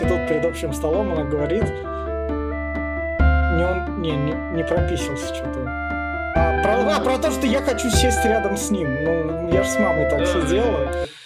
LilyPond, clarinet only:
\new Staff \with { instrumentName = "Clarinet" } { \time 7/8 \key d \dorian \tempo 4 = 133 e''8 e''4 r8 c''4 b'8~ | b'8 g'8 a'4 e''4. | f''8 f''4 r8 e''4 d''8 | c''8 b'8 c''4 f''4. |
g''8 g''4 r8 e''4 f''8 | g''8 g''4 r8 d''4 r8 | e''8 e''4 d''8 c''4 c''8 | }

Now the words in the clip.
И тут перед общим столом она говорит, не он, не, не, не прописался что-то. А про, Ну, а, про то, что я хочу сесть рядом с ним. Ну, я же с мамой так Да, сидела. это-